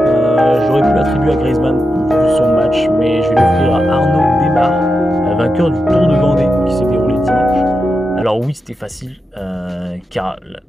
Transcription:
Already playing: C#2 D#4 G#4 C#5 D#5
0.00 F4
0.20 D#4
0.38 G#4 G5
0.62 D#4
0.82 C#2 F5
1.05 D#4
1.26 A#4
1.48 D#4
1.70 F4
1.93 D#4
2.11 A#4 D#5
2.33 D#4
2.56 F4
2.76 D#4
2.98 A#4
3.18 D#4
3.37 F2 G5
3.59 D#4
3.77 C5
3.99 D#4
4.19 F4 G#5
4.39 D#4
4.56 C5 F5
4.80 D#4
4.99 F4
5.22 D#4
5.43 C5
5.67 D#4
5.87 B1 D#5
6.12 C#4
6.34 B4
6.57 C#4
6.82 F#4
7.07 C#4
7.28 B4 F#5
7.55 C#4
7.82 F#4
8.09 C#4

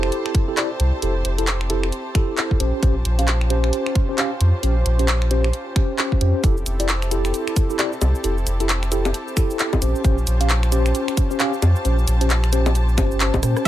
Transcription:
Already playing: F1 C4 E4 G4 A4 C5 A5
0.03 finger snap
0.12 closed hi-hat
0.26 finger snap
0.35 kick, closed hi-hat
0.48 E4 G4 A4
0.57 E4 G4 D5, clap, closed hi-hat
0.80 C2, closed hi-hat
1.02 F1 E4 G4 A4, closed hi-hat
1.25 F1, closed hi-hat
1.38 E4 G4 A4, closed hi-hat
1.47 clap, closed hi-hat
1.61 finger snap
1.70 E4 G4 A4, closed hi-hat
1.83 finger snap
1.92 closed hi-hat
2.15 E4 G4 A4, finger snap, kick, closed hi-hat
2.38 clap, closed hi-hat
2.51 kick
2.60 A#1 C#4 F4 G4 C5, closed hi-hat
2.83 A#1 C#4 G4 C5, kick, closed hi-hat
3.05 A#1, closed hi-hat
3.19 C#4 G4 F5, closed hi-hat
3.28 clap, closed hi-hat
3.41 finger snap
3.50 C#4 G4 C5, closed hi-hat
3.64 finger snap
3.73 closed hi-hat
3.86 finger snap
3.95 kick, closed hi-hat
4.09 C#4 G4 C5
4.18 C#4 G4 F5, clap, closed hi-hat
4.41 F2, closed hi-hat
4.63 A#1 C#4 G4 C5, closed hi-hat
4.86 A#1, closed hi-hat
4.99 C#4 G4 C5, closed hi-hat
5.08 clap, closed hi-hat
5.22 finger snap
5.31 C#4 G4 C5, closed hi-hat
5.44 finger snap
5.53 closed hi-hat
5.76 C#4 G4 C5, finger snap, kick, closed hi-hat
5.99 clap, closed hi-hat
6.12 kick
6.21 F2 C#4 G4 C5, closed hi-hat
6.44 F1 C4 E4 G4 A4, kick, closed hi-hat, cabasa
6.57 C5, cabasa
6.66 F1, closed hi-hat, cabasa
6.80 E4 G4 D5, closed hi-hat, cabasa
6.84 A5
6.89 clap, closed hi-hat, cabasa
7.02 finger snap, cabasa
7.11 E4 G4 A4, closed hi-hat, cabasa
7.25 finger snap, cabasa
7.34 closed hi-hat, cabasa
7.48 finger snap, cabasa
7.56 kick, closed hi-hat, cabasa
7.70 E4 G4 A4, cabasa
7.79 E4 G4 D5, clap, closed hi-hat, cabasa
7.93 cabasa
8.01 C2, closed hi-hat, high bongo, cabasa
8.15 cabasa
8.24 F1 E4 G4 A4, closed hi-hat, cabasa
8.38 cabasa
8.46 F1, closed hi-hat, cabasa
8.60 E4 G4 A4, closed hi-hat, cabasa
8.69 clap, closed hi-hat, cabasa
8.83 finger snap, cabasa
8.92 E4 G4 A4, closed hi-hat, cabasa
9.05 finger snap, high bongo, cabasa
9.14 closed hi-hat, cabasa
9.28 cabasa
9.37 E4 G4 A4, finger snap, kick, closed hi-hat, cabasa
9.50 cabasa
9.59 clap, closed hi-hat, cabasa
9.73 kick, high bongo, cabasa
9.82 A#1 C#4 F4 G4 C5, closed hi-hat, cabasa
9.95 cabasa
10.04 A#1 C#4 G4 C5, kick, closed hi-hat, cabasa
10.18 cabasa
10.27 A#1, closed hi-hat, cabasa
10.41 C#4 G4 F5, closed hi-hat, cabasa
10.50 clap, closed hi-hat, cabasa
10.63 finger snap, cabasa
10.72 C#4 G4 C5, closed hi-hat, cabasa
10.86 finger snap, cabasa
10.95 closed hi-hat, cabasa
11.08 finger snap, cabasa
11.17 kick, closed hi-hat, cabasa
11.31 C#4 G4 C5, cabasa
11.40 C#4 G4 F5, clap, closed hi-hat, cabasa
11.53 cabasa
11.62 F2, closed hi-hat, high bongo, cabasa
11.76 cabasa
11.85 A#1 C#4 G4 C5, closed hi-hat, cabasa
11.99 cabasa
12.07 A#1, closed hi-hat, cabasa
12.21 C#4 G4 C5, closed hi-hat, cabasa
12.30 clap, closed hi-hat, cabasa
12.44 finger snap, cabasa
12.53 C#4 G4 C5, closed hi-hat, cabasa
12.66 finger snap, high bongo, cabasa
12.75 closed hi-hat, cabasa
12.89 cabasa
12.98 G1 C#4 G4 C5, finger snap, kick, closed hi-hat, high bongo, cabasa
13.11 cabasa
13.20 clap, closed hi-hat, cabasa
13.34 A#1, kick, high bongo, cabasa
13.43 A#2 C#4 G4 C5, cross-stick, closed hi-hat, cabasa
13.57 cross-stick, cabasa

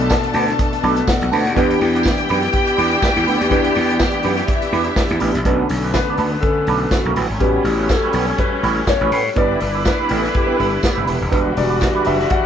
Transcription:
Already playing: B1 B2 A3 B3 D4 A4 A5
0.01 A3 D4 F#4 B4, closed hi-hat
0.10 kick, snare, tambourine
0.23 muted clean electric guitar stroke, closed hi-hat
0.33 D2 A3 D4 F#4 B4, open hi-hat
0.48 muted clean electric guitar stroke, snare, closed hi-hat
0.59 muted clean electric guitar stroke, kick, closed hi-hat
0.73 muted clean electric guitar stroke, closed hi-hat
0.82 B1 B2 A3 B3 D4 F#4 A4 B4, open hi-hat
0.97 A3 D4 F#4 B4, closed hi-hat
1.07 F#4 F#5, muted clean electric guitar stroke, kick, snare, tambourine
1.21 B1, muted clean electric guitar stroke, closed hi-hat
1.32 D2 A3 D4 F#4 B4, open hi-hat
1.45 D#2, muted clean electric guitar stroke, closed hi-hat
1.54 E2 E3 B3 D4 G4 B4 G5, kick, closed hi-hat
1.70 closed hi-hat
1.81 E2, muted clean electric guitar stroke, open hi-hat
1.95 B3 D4 G4 B4, closed hi-hat
2.03 kick, snare, tambourine
2.18 muted clean electric guitar stroke, closed hi-hat
2.29 F#2 B3 D4 G4 B4, open hi-hat
2.43 muted clean electric guitar stroke, snare, closed hi-hat
2.53 muted clean electric guitar stroke, kick, closed hi-hat
2.67 muted clean electric guitar stroke, closed hi-hat
2.77 E2 B3 D4 G4 B4, open hi-hat
2.91 B3 D4 G4 B4, closed hi-hat
3.02 kick, snare, tambourine
3.16 E2, muted clean electric guitar stroke, closed hi-hat
3.27 D2 B3 D4 G4 B4, open hi-hat
3.40 D#2, muted clean electric guitar stroke, closed hi-hat
3.49 E2 E3 B3 D4 G4 B4, kick, closed hi-hat
3.65 closed hi-hat
3.75 E2, muted clean electric guitar stroke, open hi-hat
3.89 B3 D4 G4 B4, closed hi-hat
3.99 kick, snare, tambourine
4.11 muted clean electric guitar stroke, closed hi-hat
4.23 F#2 B3 D4 G4 B4, open hi-hat
4.37 muted clean electric guitar stroke, snare, closed hi-hat
4.48 E4 E5, muted clean electric guitar stroke, kick, closed hi-hat
4.61 muted clean electric guitar stroke, closed hi-hat
4.72 E2 B3 D4 G4 B4, open hi-hat
4.84 B3 D4 G4 B4, closed hi-hat
4.96 kick, snare, tambourine
5.08 E2, muted clean electric guitar stroke, closed hi-hat
5.20 A1 B3 D4 G4 B4, open hi-hat
5.35 A#1, muted clean electric guitar stroke, closed hi-hat
5.45 B1 D3 A3 B3 C#4 D4 F#4 B4, kick, closed hi-hat
5.69 B1, open hi-hat
5.84 A3 D4 F#4 B4
5.94 B4, kick, snare, closed hi-hat, tambourine
6.08 A3 D4 F#4 B4
6.17 D2 A3 D4 F#4 B4, open hi-hat
6.33 muted clean electric guitar stroke
6.40 D3 A3 C#4 A4, muted clean electric guitar stroke, kick, closed hi-hat
6.57 muted clean electric guitar stroke
6.67 B1 A3 D4 F#4 B4, open hi-hat
6.81 A3 D4 F#4 B4
6.90 F#4, kick, snare, closed hi-hat, tambourine
7.05 B1 A3 D4 F#4 B4
7.16 A1 G3 C#4 F#4 B4, open hi-hat
7.30 G#1
7.40 A1 G3 B3 C#4 F#4 G4 B4, kick, closed hi-hat
7.64 A1, open hi-hat
7.78 G3 C#4 F#4 B4
7.89 A4, kick, snare, closed hi-hat, tambourine
8.03 G3 C#4 F#4 B4
8.13 B1 G3 C#4 F#4 B4, open hi-hat
8.28 muted clean electric guitar stroke
8.38 B4, muted clean electric guitar stroke, kick, closed hi-hat
8.53 muted clean electric guitar stroke
8.63 A1 G3 C#4 F#4 B4, open hi-hat
8.76 muted clean electric guitar stroke
8.87 C#5, muted clean electric guitar stroke, kick, snare, closed hi-hat, tambourine
9.01 A1 G3 C#4 F#4 B4
9.12 A2 G3 C#4 F#4 B4, open hi-hat
9.26 muted clean electric guitar stroke
9.36 G1 G3 B3 D4 E4 G4 B4 D5, kick, closed hi-hat
9.60 G1, muted clean electric guitar stroke, open hi-hat
9.75 B3 E4 G4 B4
9.85 B4, kick, snare, closed hi-hat, tambourine
9.99 B3 E4 G4 B4
10.09 A1 A3 B3 E4 G4 B4, open hi-hat
10.24 muted clean electric guitar stroke, snare
10.34 G4, muted clean electric guitar stroke, kick, closed hi-hat
10.47 B3 E4 G4 B4
10.58 G1 B3 E4 G4 B4, open hi-hat
10.72 muted clean electric guitar stroke
10.83 muted clean electric guitar stroke, kick, snare, closed hi-hat, tambourine
10.96 G1 B3 E4 G4 B4
11.06 E1 B3 E4 G4 B4, open hi-hat
11.20 D#1, muted clean electric guitar stroke
11.30 E1 D3 E3 G3 D4 F#4 B4, kick, closed hi-hat
11.56 E1 G3 D4 F#4 D5, muted clean electric guitar stroke, open hi-hat
11.69 G3 D4 F#4 B4
11.81 muted clean electric guitar stroke, kick, snare, closed hi-hat, tambourine
11.95 G3 D4 F#4 B4
12.05 F#1 G3 D4 F#4 B4 E5, open hi-hat
12.20 snare
12.30 F#5, muted clean electric guitar stroke, kick, closed hi-hat

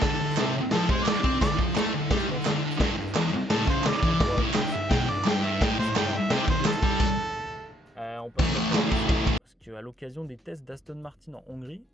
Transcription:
Already playing: A4
0.01 D3, kick, snare, crash
0.21 D3
0.37 C3, snare, clap, crash
0.58 muted distorted electric guitar stroke
0.71 F3 A4, snare, crash
0.89 G#3 C5, kick
1.04 D5, snare, clap, crash
1.23 C4, kick
1.41 D3 D5, kick, snare, crash
1.57 F3, kick
1.75 A3, snare, clap, crash
1.94 D3
2.10 G3, kick, snare, crash
2.28 D3
2.45 D3, snare, clap, crash
2.78 G2, kick, snare, crash
2.98 G2
3.15 E2, snare, clap, crash
3.33 muted distorted electric guitar stroke
3.50 A2 A4, snare, crash
3.66 C#3 C5, kick
3.84 snare, clap, crash
3.89 D5
4.02 E3, kick
4.20 G2 D5, kick, snare, crash
4.38 A2, kick
4.54 D3 G5, snare, clap, crash
4.73 G2 E5
4.90 B2 G5, kick, snare, crash
5.09 G2 D5
5.24 G2, snare, clap, crash
5.29 G5
5.44 E5
5.61 A2 G5, kick, snare, crash
5.79 A2 C5
5.96 G2 G5, snare, clap, crash
6.14 E5, muted distorted electric guitar stroke
6.30 C3 G5, snare, crash
6.48 D#3 C5, kick
6.65 A4, snare, clap, crash
6.83 G3, kick
7.00 kick, crash
8.39 A2 E3 A3, kick, crash
8.55 A2 E3 A3, ride
8.73 A2 E3 A3, snare, clap, ride
8.91 A2 E3 A3, kick, ride
9.09 A2 E3 A3, kick, ride
9.26 A2 E3 A3, kick, ride

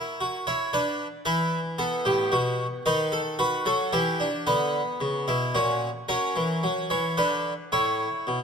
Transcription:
Already playing: E4 A#4
0.20 F#4
0.47 E4 C#5
0.73 D4 B4
1.25 E3 E4 B4
1.78 B3 A4
2.05 A2 G4
2.32 B2 F#4
2.86 D#3 D#4 B4
3.12 A4
3.39 F#4 B4
3.66 F#3 A4
3.93 E3 E4 G4
4.20 D4
4.47 D3 B3 B4
5.01 C#3
5.28 B2 E4
5.55 A#2 C#4 F#4
6.09 F#3 C#4 A#4
6.36 E3
6.63 F#3
6.90 E3 C#5
7.17 D3 D4 B4
7.72 A2 E4 C#5
8.27 B2

